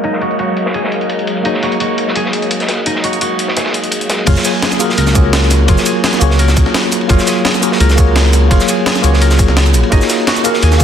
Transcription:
Already playing: analog synth pad F#3 G#3 A#4 C#5 D#5 F5, tine electric piano A#3 F#4 G#4 C#5 F5, harp F#4 G#4
0.04 harp D#4, closed hi-hat, ride
0.13 snare
0.21 harp F#4, closed hi-hat, ride
0.31 closed hi-hat
0.39 harp F#4, closed hi-hat, ride
0.57 closed hi-hat, ride
0.66 snare
0.74 harp G#4, closed hi-hat, ride
0.84 snare
0.92 closed hi-hat, ride
1.01 closed hi-hat
1.09 closed hi-hat, ride
1.19 closed hi-hat
1.27 closed hi-hat, ride
1.37 ride
1.43 tine electric piano A#3 F#4 G#4 F5, harp D#4, closed hi-hat, ride
1.47 tine electric piano C#5
1.54 snare
1.63 harp F#4, snare, closed hi-hat, ride
1.72 closed hi-hat
1.80 harp F#4, closed hi-hat, ride
1.98 closed hi-hat, ride
2.08 snare
2.15 harp G#4, closed hi-hat, ride
2.25 snare
2.33 closed hi-hat, ride
2.42 closed hi-hat
2.51 closed hi-hat, ride
2.60 snare, closed hi-hat
2.68 snare, closed hi-hat, ride
2.86 harp D#4, closed hi-hat, ride
2.95 snare
3.04 harp F#4, closed hi-hat, ride
3.13 closed hi-hat
3.21 harp F#4, closed hi-hat, ride
3.39 closed hi-hat, ride
3.48 snare
3.57 harp G#4, snare, closed hi-hat, ride
3.65 snare, ride
3.74 closed hi-hat, ride
3.84 closed hi-hat
3.91 closed hi-hat, ride
4.01 closed hi-hat
4.10 snare, closed hi-hat, ride
4.25 analog synth bass F#1, tine electric piano F#3 A#3 F4 G#4, harp F4, kick, closed hi-hat, ride, crash
4.29 tine electric piano C#5
4.36 snare, cabasa
4.45 harp G#4, snare, closed hi-hat, ride, cabasa
4.62 harp G#4, snare, closed hi-hat, ride
4.72 snare, cabasa
4.79 tine electric piano A#3 F4 F#4 G#4 A#4, closed hi-hat, ride, cabasa
4.90 snare
4.98 analog synth bass C#2, harp A#4, closed hi-hat, ride
5.07 snare, cabasa
5.13 tine electric piano A#3 F4 F#4 G#4, kick, closed hi-hat, ride, cabasa
5.17 tine electric piano C#5
5.25 analog synth bass C#2
5.33 snare, closed hi-hat, ride
5.43 snare
5.51 snare, closed hi-hat, ride, cabasa
5.66 analog synth bass F#1, tine electric piano F#3 A#3 F4 G#4, harp F4, kick, closed hi-hat, ride
5.70 tine electric piano C#5
5.78 snare, cabasa
5.86 harp G#4, closed hi-hat, ride, cabasa
6.04 harp G#4, snare, closed hi-hat, ride
6.13 snare, cabasa
6.19 analog synth bass C#2, tine electric piano A#3 F4 F#4 G#4, closed hi-hat, ride, cabasa
6.23 tine electric piano C#5
6.31 snare
6.39 harp A#4, closed hi-hat, ride
6.48 snare, cabasa
6.57 analog synth bass C#2, kick, closed hi-hat, ride, cabasa
6.66 snare
6.74 snare, closed hi-hat, ride
6.84 snare
6.91 closed hi-hat, ride, cabasa
7.01 ride
7.07 analog synth bass F#1, tine electric piano F#3 A#3 F4 G#4, harp F4, kick, closed hi-hat, ride
7.11 tine electric piano C#5
7.19 snare, cabasa
7.27 harp G#4, snare, closed hi-hat, ride, cabasa
7.45 harp G#4, snare, closed hi-hat, ride
7.54 snare, cabasa
7.61 tine electric piano A#3 F4 F#4 G#4 A#4, closed hi-hat, ride, cabasa
7.72 snare
7.80 analog synth bass C#2, harp A#4, closed hi-hat, ride
7.90 snare, cabasa
7.96 tine electric piano A#3 F4 F#4 G#4, kick, closed hi-hat, ride, cabasa
8.00 tine electric piano C#5
8.07 analog synth bass C#2
8.15 snare, closed hi-hat, ride
8.25 snare
8.33 snare, closed hi-hat, ride, cabasa
8.49 analog synth bass F#1, tine electric piano F#3 A#3 F4 G#4, harp F4, kick, closed hi-hat, ride
8.53 tine electric piano C#5
8.60 snare, cabasa
8.69 harp G#4, closed hi-hat, ride, cabasa
8.86 harp G#4, snare, closed hi-hat, ride
8.96 snare, cabasa
9.02 analog synth bass C#2, tine electric piano A#3 F4 F#4 G#4, closed hi-hat, ride, cabasa
9.06 tine electric piano C#5
9.13 snare
9.21 harp A#4, closed hi-hat, ride
9.30 snare, cabasa
9.39 analog synth bass F#1, kick, closed hi-hat, ride, cabasa
9.48 analog synth bass C#2, snare
9.57 snare, closed hi-hat, ride
9.66 snare, cabasa
9.74 analog synth bass A#1, closed hi-hat, ride, cabasa
9.83 ride
9.90 analog synth bass G#1, tine electric piano A#3 F4 F#4 G#4, harp D#4, kick, closed hi-hat, ride
9.94 tine electric piano C#5
10.01 snare, cabasa
10.09 snare, closed hi-hat, ride, cabasa
10.27 harp F#4, snare, closed hi-hat, ride
10.36 snare, cabasa
10.44 tine electric piano A#3 F#4 G#4 A#4 F5, harp F#4, closed hi-hat, ride, cabasa
10.54 snare
10.63 analog synth bass D#2, harp G#4, closed hi-hat, ride
10.72 snare, cabasa
10.78 tine electric piano A#3 F#4 F5, kick, closed hi-hat, ride, cabasa

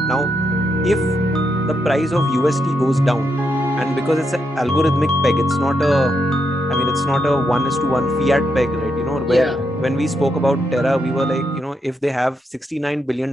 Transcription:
Already playing: string section D#2 A#2 F#3, harp D#3 B3 D#4, glockenspiel F#6
0.10 harp F#4
0.51 harp A#3
0.92 harp F#4
1.33 harp D#4, glockenspiel D#6
1.73 harp F#4
2.14 harp C#3, string section C#3 A#3, glockenspiel C#6
2.55 harp C#5
2.96 harp C#3, string section G#3 F4
3.38 harp G#4 G#5
3.80 harp G#3 F5
4.02 harp D#5
4.23 harp G#4 C#5
4.66 harp F#2, string section F#2 C#3 A#3, glockenspiel C#6
4.86 harp C#3
5.06 harp A#3, glockenspiel C#6
5.28 harp C#4
5.49 harp F#4, glockenspiel F6
5.71 harp A#3
5.83 glockenspiel G#6
5.90 harp C#3, glockenspiel F#6
6.11 harp C#5
6.31 harp A#3, glockenspiel D#6
6.52 harp C#4
6.73 harp F#4, glockenspiel C#6
6.93 harp A#3
7.14 string section D#2 G3, harp D#3, glockenspiel D#6
7.35 harp A#3
7.54 harp G4, glockenspiel C#6
7.76 harp A#4
7.96 harp C#5
8.16 harp G4
8.36 harp A#3
8.55 harp A#5
8.77 harp G4
8.96 harp A#4
9.16 harp C#5
9.37 harp G4
9.57 string section G#2 F3 C4, harp G#2
9.78 harp D#3
9.97 harp F3
10.17 harp C4
10.38 harp D#4
10.59 harp F3
10.77 harp D#3, glockenspiel F6
10.99 harp F5
11.20 harp F3, glockenspiel D#6
11.41 harp C4

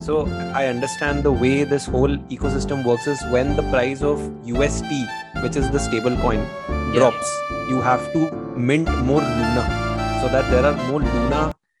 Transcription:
0.05 upright bass D2, grand piano D2
0.12 upright bass D#2, grand piano D#2
0.18 grand piano E2, upright bass E2
0.25 upright bass F2, grand piano F2 C3 F3 A3 F4, violin F5, bandoneon F5
0.52 violin G5, bandoneon G5
0.80 violin A5, bandoneon A5
1.06 upright bass C2, grand piano C2 C3 F3 A3 F4, violin F5, bandoneon F5
1.33 upright bass F2, grand piano F2 C3 F3 A3 F4, violin G5, bandoneon G5
1.87 grand piano C2 C3 F3 A3 F4, upright bass C2
2.41 upright bass G1, grand piano G1 G2 D3 G3 A3 G4, bandoneon F5, violin F5
2.69 violin G5, bandoneon G5
2.95 violin A5, bandoneon A5
3.21 upright bass D2, grand piano D2 D3 G3 A3 G4, violin F5, bandoneon F5
3.48 upright bass G1, grand piano G1 G2 D3 G3 A3 G4, violin G5, bandoneon G5
4.01 upright bass D2, grand piano D2 D3 G3 A3 G4
4.54 upright bass A1, grand piano A1 A2 E3 A3 C#4 G4, violin E5, bandoneon E5
4.83 violin G5, bandoneon G5
5.08 violin A5, bandoneon A5
5.34 upright bass E1, grand piano E1 E2 E3 A3 C#4 G4, violin F5, bandoneon F5
5.61 upright bass A1, grand piano A1 A2 E3 A3 C#4 G4, violin G5, bandoneon G5
5.75 violin F5, bandoneon F5
6.15 upright bass E1, grand piano E1 E2 E3 A3 C#4 G4, violin E5, bandoneon E5
6.29 violin C#5, bandoneon C#5
6.68 grand piano D2 D3 A3 C4 F4, upright bass D2, violin D5, bandoneon D5
7.49 upright bass A1, grand piano A1 A2 D3 A3 C4 F4
7.77 grand piano D2 D3 A3 C4 F4
8.32 grand piano A1 A2 D3 A3 C4 F4
8.84 grand piano D2 D3 A3 D4 E4 F4, upright bass D2, string section D4 E4, violin F5, bandoneon F5
8.89 bandoneon D5
9.14 bandoneon E5 G5, violin G5
9.40 bandoneon F5 A5, violin A5
9.66 upright bass A1, grand piano A1 A2 A3 D4 E4 F4, string section D4 E4, bandoneon D5 F5, violin F5
9.96 bandoneon E5 G5, violin G5
10.36 bandoneon D5 F5, violin F5
10.48 upright bass D2, grand piano D2 D3 E3 A3 D4 F4, string section F3 D4 E4
10.76 bandoneon C5 E5, violin E5
11.00 upright bass A#1, grand piano A#1 A#2 D3 A#3 C4, string section A#3 C4 D4, violin D5, bandoneon D5
11.04 grand piano F4, bandoneon A#4
11.31 bandoneon A4 C5, violin C5

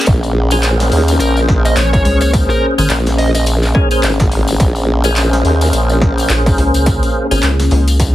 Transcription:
Already playing: analog synth pad A#3 C#4 G#4
0.01 closed hi-hat
0.06 wobble bass A#1, analog synth pad C5, kick, closed hi-hat, tambourine
0.23 tambourine
0.51 tonewheel organ C#4 G#4 A#4 C5, closed hi-hat, tambourine
0.63 clap, closed hi-hat, tambourine
0.80 snare, closed hi-hat, tambourine
0.92 wobble bass D#2, open hi-hat
1.08 closed hi-hat, tambourine
1.20 wobble bass A#1, lead electric guitar A#4, closed hi-hat, tambourine
1.37 tambourine
1.49 kick, snare
1.65 lead electric guitar D#5, closed hi-hat, tambourine
1.76 analog synth bass A#1, lead electric guitar C#5, clap, closed hi-hat, tambourine
1.93 lead electric guitar C#5, kick, closed hi-hat, tambourine
2.05 analog synth bass C#2, lead electric guitar C#5, open hi-hat
2.21 lead electric guitar C#5, closed hi-hat, tambourine
2.33 kick, closed hi-hat, tambourine
2.50 lead electric guitar A#4, tambourine
2.78 analog synth bass G#1, tonewheel organ C#4 G#4 A#4 C5, closed hi-hat, tambourine
2.90 wobble bass A#1, clap, closed hi-hat, tambourine
3.06 snare, closed hi-hat, tambourine
3.18 lead electric guitar D#5, open hi-hat
3.35 lead electric guitar D#5, closed hi-hat, tambourine
3.46 closed hi-hat, tambourine
3.63 clap, tambourine
3.75 tonewheel organ C#4 G#4 A#4 C#5, kick
3.91 tonewheel organ C#4 G#4 A#4 C5, closed hi-hat, tambourine
4.03 wobble bass G#1, clap, closed hi-hat, tambourine
4.19 kick, snare, closed hi-hat, tambourine
4.32 open hi-hat
4.47 closed hi-hat, tambourine
4.60 wobble bass A#1, kick, closed hi-hat, tambourine
4.75 tambourine
5.04 tonewheel organ C#4 G#4 A#4 C5, closed hi-hat, tambourine
5.16 clap, closed hi-hat, tambourine
5.33 snare, closed hi-hat, tambourine
5.45 wobble bass D#2, open hi-hat
5.61 closed hi-hat, tambourine
5.73 wobble bass A#1, closed hi-hat, tambourine
5.89 tambourine
6.01 kick, snare
6.18 closed hi-hat, tambourine
6.29 analog synth bass A#1, clap, closed hi-hat, tambourine
6.46 kick, closed hi-hat, tambourine
6.58 analog synth bass C#2, open hi-hat
6.74 closed hi-hat, tambourine
6.86 kick, closed hi-hat, tambourine
7.03 closed hi-hat, tambourine
7.31 analog synth bass G#1, tonewheel organ C#4 G#4 A#4 C5, closed hi-hat, tambourine
7.42 analog synth bass C#2, clap, closed hi-hat, tambourine
7.60 snare, closed hi-hat, tambourine
7.71 analog synth bass C#2, open hi-hat
7.88 closed hi-hat, tambourine
8.00 kick, closed hi-hat, tambourine

